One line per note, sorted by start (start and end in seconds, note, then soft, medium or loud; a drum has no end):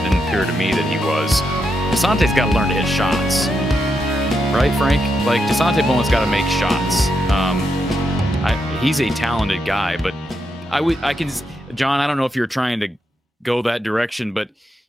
0.00 0.10 D#2 medium
0.00 0.11 D#3 medium
0.00 0.40 D#3 loud
0.00 0.12 A#3 medium
0.00 0.41 A#3 loud
0.00 0.12 D#4 medium
0.00 0.40 D#4 loud
0.00 0.38 A#4 loud
0.00 0.38 A#5 loud
0.12 0.40 D#2 medium
0.12 0.41 D#3 medium
0.12 0.41 A#3 medium
0.12 0.42 D#4 loud
0.12 kick loud
0.12 open hi-hat medium
0.42 0.70 A#2 loud
0.42 0.70 D#3 medium
0.42 0.71 A#3 medium
0.42 0.72 D#4 medium
0.42 open hi-hat medium
0.72 1.33 G#2 medium
0.72 1.00 D#3 medium
0.72 1.01 A#3 medium
0.72 1.02 D#4 medium
0.72 1.00 A#4 loud
0.72 1.00 A#5 loud
0.72 snare loud
0.72 open hi-hat medium
1.01 1.30 D#3 loud
1.01 1.30 A#3 loud
1.01 1.30 D#4 medium
1.01 1.58 C#5 loud
1.01 1.58 C#6 loud
1.01 open hi-hat medium
1.31 1.59 F#1 loud
1.31 1.60 F#2 medium
1.31 1.61 C#3 loud
1.31 1.62 F#3 loud
1.31 kick loud
1.31 open hi-hat medium
1.61 1.89 F#1 medium
1.61 1.90 F#2 medium
1.61 1.90 C#3 loud
1.61 1.91 F#3 loud
1.61 2.18 A#4 loud
1.61 2.24 A#5 loud
1.61 open hi-hat medium
1.91 2.19 A#1 loud
1.91 2.20 F#2 medium
1.91 2.21 C#3 loud
1.91 2.21 F#3 loud
1.91 snare loud
1.91 open hi-hat medium
2.21 2.49 F#1 medium
2.21 2.50 F#2 medium
2.21 2.50 C#3 loud
2.21 2.51 F#3 loud
2.21 2.78 G#4 medium
2.21 2.79 G#5 loud
2.21 kick medium
2.21 open hi-hat medium
2.51 2.79 F#1 medium
2.51 2.79 F#2 loud
2.51 2.80 C#3 medium
2.51 2.81 F#3 loud
2.51 kick loud
2.51 open hi-hat medium
2.81 3.09 F#1 medium
2.81 3.09 F#2 medium
2.81 3.10 C#3 medium
2.81 3.11 F#3 loud
2.81 3.13 C#5 medium
2.81 open hi-hat medium
2.85 3.11 C#4 medium
3.10 3.39 F#1 medium
3.10 3.39 F#2 medium
3.10 3.39 C#3 loud
3.10 3.40 F#3 loud
3.10 3.40 C#4 medium
3.10 3.43 C#5 loud
3.10 snare loud
3.10 open hi-hat medium
3.40 3.68 C2 loud
3.40 3.68 F#2 medium
3.40 3.69 C#3 medium
3.40 3.69 F#3 loud
3.40 4.27 D#4 medium
3.40 4.27 D#5 medium
3.40 open hi-hat medium
3.70 3.99 C#2 loud
3.70 3.98 C#3 loud
3.70 3.99 G#3 loud
3.70 4.00 C#4 loud
3.70 kick loud
3.70 open hi-hat loud
3.99 4.28 C#2 loud
3.99 4.28 C#3 medium
3.99 4.29 G#3 loud
3.99 4.30 C#4 loud
3.99 open hi-hat medium
4.30 4.58 C#2 loud
4.30 4.58 C#3 medium
4.30 4.59 G#3 loud
4.30 4.60 C#4 loud
4.30 4.73 F4 medium
4.30 4.77 F5 medium
4.30 snare loud
4.30 open hi-hat medium
4.59 4.88 C#2 medium
4.59 4.87 C#3 medium
4.59 4.88 G#3 loud
4.59 4.89 C#4 loud
4.59 kick medium
4.59 open hi-hat medium
4.77 5.32 A#4 medium
4.77 5.38 A#5 loud
4.89 5.18 C#2 medium
4.89 5.17 C#3 loud
4.89 5.18 G#3 medium
4.89 5.19 C#4 loud
4.89 kick loud
4.89 open hi-hat medium
5.18 5.47 G#2 medium
5.18 5.48 C#3 medium
5.18 5.48 G#3 loud
5.18 5.49 C#4 loud
5.18 open hi-hat medium
5.37 5.78 G#4 medium
5.37 5.82 G#5 loud
5.49 6.06 C#2 medium
5.49 5.78 C#3 medium
5.49 5.78 G#3 medium
5.49 5.79 C#4 medium
5.49 snare loud
5.49 open hi-hat medium
5.79 6.07 C#3 medium
5.79 6.08 G#3 medium
5.79 6.08 C#4 loud
5.79 7.86 A#4 medium
5.79 7.86 A#5 medium
5.79 open hi-hat medium
6.08 6.38 F#1 loud
6.08 6.38 F#2 medium
6.08 6.38 C#3 loud
6.08 6.39 F#3 loud
6.08 kick loud
6.08 open hi-hat medium
6.39 6.67 F#1 medium
6.39 6.67 F#2 medium
6.39 6.68 C#3 medium
6.39 6.68 F#3 loud
6.39 open hi-hat medium
6.68 6.97 A#1 loud
6.68 6.97 F#2 medium
6.68 6.98 C#3 medium
6.68 6.98 F#3 loud
6.68 snare loud
6.68 open hi-hat medium
6.98 7.27 F#1 medium
6.98 7.28 F#2 medium
6.98 7.28 C#3 medium
6.98 7.29 F#3 loud
6.98 kick medium
6.98 open hi-hat medium
7.29 7.57 F#1 loud
7.29 7.58 F#2 medium
7.29 7.58 C#3 loud
7.29 7.59 F#3 loud
7.29 kick loud
7.29 open hi-hat medium
7.59 7.87 F#1 loud
7.59 7.87 F#2 medium
7.59 7.88 C#3 loud
7.59 7.89 F#3 medium
7.59 open hi-hat medium
7.88 8.17 F#1 medium
7.88 8.18 F#2 medium
7.88 8.18 C#3 medium
7.88 8.19 F#3 medium
7.88 snare medium
8.19 8.49 C#2 medium
8.19 8.47 F#2 medium
8.19 8.47 C#3 loud
8.19 8.48 F#3 loud
8.19 mid tom loud
8.34 floor tom loud
8.48 8.75 D#2 loud
8.48 9.37 D#3 medium
8.48 9.39 A#3 loud
8.48 9.37 D#4 loud
8.48 kick loud
8.48 open hi-hat medium
8.78 9.04 D#2 medium
9.09 9.35 D#2 medium
9.09 snare loud
9.09 open hi-hat soft
9.38 9.65 D#2 medium
9.38 10.27 D#3 medium
9.38 10.29 A#3 medium
9.38 10.27 D#4 medium
9.38 kick medium
9.69 9.95 D#2 medium
9.69 open hi-hat soft
9.99 10.25 D#2 medium
9.99 kick medium
10.28 10.91 F2 medium
10.28 10.87 D#3 medium
10.28 10.90 A#3 medium
10.28 10.88 D#4 medium
10.28 snare loud
10.28 open hi-hat soft
10.89 11.15 F#1 medium
10.89 11.78 F#2 medium
10.89 11.78 C#3 loud
10.89 11.78 F#3 loud
10.89 kick loud
10.89 snare medium
11.05 snare soft
11.19 11.45 F#1 medium
11.36 snare medium
11.49 12.02 F#1 medium
11.49 high tom medium
11.79 12.68 F#2 medium
11.79 12.69 C#3 medium
11.79 12.68 F#3 medium
11.79 high tom medium
11.95 mid tom medium
12.10 12.36 F#1 medium
12.25 mid tom medium
12.40 12.66 F#1 medium
12.40 mid tom medium
12.69 12.96 C#2 medium
12.69 13.28 F#2 medium
12.69 13.29 C#3 medium
12.69 13.29 F#3 medium
12.69 mid tom medium
12.85 floor tom medium
13.00 13.27 D#2 medium
13.00 floor tom medium
13.15 floor tom medium